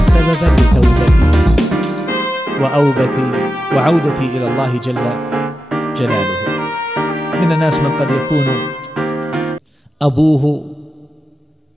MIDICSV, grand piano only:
0, 0, Header, 1, 2, 480
1, 0, Start_track
1, 0, Tempo, 500000
1, 78, Time_signature, 4, 2, 24, 8
1, 9198, End_track
2, 0, Start_track
2, 0, Title_t, "Grand piano"
2, 0, Program_c, 0, 0
2, 65, Note_on_c, 0, 51, 76
2, 68, Note_on_c, 0, 58, 66
2, 70, Note_on_c, 0, 60, 66
2, 71, Note_on_c, 0, 67, 81
2, 176, Note_off_c, 0, 51, 0
2, 178, Note_off_c, 0, 58, 0
2, 179, Note_off_c, 0, 60, 0
2, 179, Note_off_c, 0, 67, 0
2, 439, Note_on_c, 0, 51, 73
2, 441, Note_on_c, 0, 58, 64
2, 444, Note_on_c, 0, 60, 65
2, 449, Note_on_c, 0, 67, 82
2, 593, Note_off_c, 0, 51, 0
2, 594, Note_off_c, 0, 58, 0
2, 596, Note_off_c, 0, 60, 0
2, 598, Note_off_c, 0, 67, 0
2, 919, Note_on_c, 0, 51, 84
2, 922, Note_on_c, 0, 55, 78
2, 925, Note_on_c, 0, 62, 78
2, 926, Note_on_c, 0, 65, 95
2, 1247, Note_off_c, 0, 51, 0
2, 1249, Note_off_c, 0, 55, 0
2, 1250, Note_off_c, 0, 62, 0
2, 1251, Note_off_c, 0, 65, 0
2, 1277, Note_on_c, 0, 51, 86
2, 1279, Note_on_c, 0, 55, 81
2, 1282, Note_on_c, 0, 62, 80
2, 1285, Note_on_c, 0, 65, 96
2, 1382, Note_off_c, 0, 51, 0
2, 1383, Note_off_c, 0, 55, 0
2, 1385, Note_off_c, 0, 62, 0
2, 1386, Note_off_c, 0, 65, 0
2, 1643, Note_on_c, 0, 51, 82
2, 1647, Note_on_c, 0, 55, 73
2, 1650, Note_on_c, 0, 62, 73
2, 1654, Note_on_c, 0, 65, 88
2, 1969, Note_off_c, 0, 51, 0
2, 1971, Note_off_c, 0, 55, 0
2, 1973, Note_off_c, 0, 62, 0
2, 1975, Note_off_c, 0, 65, 0
2, 1994, Note_on_c, 0, 53, 64
2, 1997, Note_on_c, 0, 56, 61
2, 2001, Note_on_c, 0, 58, 59
2, 2003, Note_on_c, 0, 63, 61
2, 2004, Note_on_c, 0, 67, 71
2, 2100, Note_off_c, 0, 53, 0
2, 2102, Note_off_c, 0, 56, 0
2, 2104, Note_off_c, 0, 58, 0
2, 2105, Note_off_c, 0, 63, 0
2, 2106, Note_off_c, 0, 67, 0
2, 2365, Note_on_c, 0, 53, 63
2, 2367, Note_on_c, 0, 56, 59
2, 2370, Note_on_c, 0, 58, 58
2, 2372, Note_on_c, 0, 63, 57
2, 2373, Note_on_c, 0, 67, 70
2, 2516, Note_off_c, 0, 53, 0
2, 2517, Note_off_c, 0, 56, 0
2, 2518, Note_off_c, 0, 58, 0
2, 2520, Note_off_c, 0, 63, 0
2, 2520, Note_off_c, 0, 67, 0
2, 2839, Note_on_c, 0, 53, 74
2, 2842, Note_on_c, 0, 56, 69
2, 2846, Note_on_c, 0, 58, 67
2, 2849, Note_on_c, 0, 63, 67
2, 2850, Note_on_c, 0, 67, 82
2, 3167, Note_off_c, 0, 53, 0
2, 3168, Note_off_c, 0, 56, 0
2, 3171, Note_off_c, 0, 58, 0
2, 3172, Note_off_c, 0, 63, 0
2, 3173, Note_off_c, 0, 67, 0
2, 3192, Note_on_c, 0, 53, 76
2, 3196, Note_on_c, 0, 56, 69
2, 3197, Note_on_c, 0, 58, 70
2, 3199, Note_on_c, 0, 63, 69
2, 3205, Note_on_c, 0, 67, 84
2, 3300, Note_off_c, 0, 53, 0
2, 3302, Note_off_c, 0, 56, 0
2, 3302, Note_off_c, 0, 58, 0
2, 3303, Note_off_c, 0, 63, 0
2, 3306, Note_off_c, 0, 67, 0
2, 3555, Note_on_c, 0, 53, 71
2, 3561, Note_on_c, 0, 56, 64
2, 3562, Note_on_c, 0, 58, 64
2, 3565, Note_on_c, 0, 63, 63
2, 3566, Note_on_c, 0, 67, 77
2, 3885, Note_off_c, 0, 53, 0
2, 3888, Note_off_c, 0, 56, 0
2, 3889, Note_off_c, 0, 58, 0
2, 3890, Note_off_c, 0, 63, 0
2, 3891, Note_off_c, 0, 67, 0
2, 3911, Note_on_c, 0, 50, 66
2, 3914, Note_on_c, 0, 58, 61
2, 3917, Note_on_c, 0, 60, 62
2, 3922, Note_on_c, 0, 68, 74
2, 4019, Note_off_c, 0, 50, 0
2, 4021, Note_off_c, 0, 58, 0
2, 4022, Note_off_c, 0, 60, 0
2, 4025, Note_off_c, 0, 68, 0
2, 4282, Note_on_c, 0, 50, 65
2, 4284, Note_on_c, 0, 58, 60
2, 4288, Note_on_c, 0, 60, 59
2, 4291, Note_on_c, 0, 68, 70
2, 4434, Note_off_c, 0, 50, 0
2, 4435, Note_off_c, 0, 58, 0
2, 4438, Note_off_c, 0, 60, 0
2, 4439, Note_off_c, 0, 68, 0
2, 4762, Note_on_c, 0, 50, 73
2, 4763, Note_on_c, 0, 58, 71
2, 4766, Note_on_c, 0, 60, 69
2, 4769, Note_on_c, 0, 68, 82
2, 5089, Note_off_c, 0, 50, 0
2, 5089, Note_off_c, 0, 58, 0
2, 5091, Note_off_c, 0, 60, 0
2, 5092, Note_off_c, 0, 68, 0
2, 5108, Note_on_c, 0, 50, 77
2, 5113, Note_on_c, 0, 58, 70
2, 5115, Note_on_c, 0, 60, 70
2, 5119, Note_on_c, 0, 68, 85
2, 5218, Note_off_c, 0, 50, 0
2, 5220, Note_off_c, 0, 58, 0
2, 5221, Note_off_c, 0, 60, 0
2, 5223, Note_off_c, 0, 68, 0
2, 5482, Note_on_c, 0, 51, 71
2, 5483, Note_on_c, 0, 58, 67
2, 5486, Note_on_c, 0, 62, 66
2, 5490, Note_on_c, 0, 67, 79
2, 5809, Note_off_c, 0, 51, 0
2, 5809, Note_off_c, 0, 58, 0
2, 5811, Note_off_c, 0, 62, 0
2, 5813, Note_off_c, 0, 67, 0
2, 5827, Note_on_c, 0, 51, 67
2, 5830, Note_on_c, 0, 58, 62
2, 5833, Note_on_c, 0, 62, 61
2, 5837, Note_on_c, 0, 67, 74
2, 5937, Note_off_c, 0, 51, 0
2, 5939, Note_off_c, 0, 58, 0
2, 5940, Note_off_c, 0, 62, 0
2, 5942, Note_off_c, 0, 67, 0
2, 6198, Note_on_c, 0, 51, 67
2, 6203, Note_on_c, 0, 58, 58
2, 6206, Note_on_c, 0, 62, 60
2, 6208, Note_on_c, 0, 67, 70
2, 6353, Note_off_c, 0, 51, 0
2, 6355, Note_off_c, 0, 58, 0
2, 6357, Note_off_c, 0, 62, 0
2, 6358, Note_off_c, 0, 67, 0
2, 6681, Note_on_c, 0, 51, 76
2, 6684, Note_on_c, 0, 58, 67
2, 6688, Note_on_c, 0, 62, 70
2, 6690, Note_on_c, 0, 67, 85
2, 7008, Note_off_c, 0, 51, 0
2, 7010, Note_off_c, 0, 58, 0
2, 7012, Note_off_c, 0, 62, 0
2, 7013, Note_off_c, 0, 67, 0
2, 7032, Note_on_c, 0, 51, 76
2, 7034, Note_on_c, 0, 58, 70
2, 7035, Note_on_c, 0, 62, 69
2, 7041, Note_on_c, 0, 67, 87
2, 7139, Note_off_c, 0, 51, 0
2, 7141, Note_off_c, 0, 58, 0
2, 7141, Note_off_c, 0, 62, 0
2, 7144, Note_off_c, 0, 67, 0
2, 7406, Note_on_c, 0, 51, 71
2, 7410, Note_on_c, 0, 58, 65
2, 7411, Note_on_c, 0, 62, 67
2, 7415, Note_on_c, 0, 67, 80
2, 7731, Note_off_c, 0, 51, 0
2, 7733, Note_off_c, 0, 58, 0
2, 7733, Note_off_c, 0, 62, 0
2, 7735, Note_off_c, 0, 67, 0
2, 7753, Note_on_c, 0, 51, 69
2, 7756, Note_on_c, 0, 58, 62
2, 7760, Note_on_c, 0, 60, 62
2, 7761, Note_on_c, 0, 67, 72
2, 7860, Note_off_c, 0, 51, 0
2, 7862, Note_off_c, 0, 58, 0
2, 7863, Note_off_c, 0, 60, 0
2, 7864, Note_off_c, 0, 67, 0
2, 8121, Note_on_c, 0, 51, 63
2, 8126, Note_on_c, 0, 58, 57
2, 8129, Note_on_c, 0, 60, 60
2, 8133, Note_on_c, 0, 67, 71
2, 8274, Note_off_c, 0, 51, 0
2, 8276, Note_off_c, 0, 58, 0
2, 8278, Note_off_c, 0, 60, 0
2, 8280, Note_off_c, 0, 67, 0
2, 8603, Note_on_c, 0, 51, 75
2, 8605, Note_on_c, 0, 58, 69
2, 8609, Note_on_c, 0, 60, 69
2, 8612, Note_on_c, 0, 67, 82
2, 8929, Note_off_c, 0, 51, 0
2, 8930, Note_off_c, 0, 58, 0
2, 8932, Note_off_c, 0, 60, 0
2, 8934, Note_off_c, 0, 67, 0
2, 8953, Note_on_c, 0, 51, 78
2, 8953, Note_on_c, 0, 58, 69
2, 8958, Note_on_c, 0, 60, 72
2, 8961, Note_on_c, 0, 65, 87
2, 9118, Note_off_c, 0, 51, 0
2, 9118, Note_off_c, 0, 58, 0
2, 9120, Note_off_c, 0, 60, 0
2, 9122, Note_off_c, 0, 65, 0
2, 9198, End_track
0, 0, End_of_file